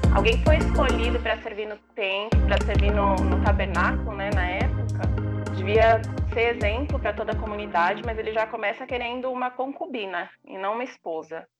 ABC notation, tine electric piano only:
X:1
M:4/4
L:1/16
Q:1/4=105
K:Cm
V:1 name="Tine electric piano" clef=bass
B,,,3 B,,,3 C,,2 z8 | C,,3 C,,3 E,,2 D,,3 C,, z4 | A,,3 A,,3 G,,2 A,,3 F,, z2 E,,2 | z16 |
z16 |]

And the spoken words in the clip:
Alguém foi escolhido para servir no templo, para servir no, no tabernáculo, né, na época. Devia ser exemplo para toda a comunidade, mas ele já começa querendo uma concubina e não uma esposa.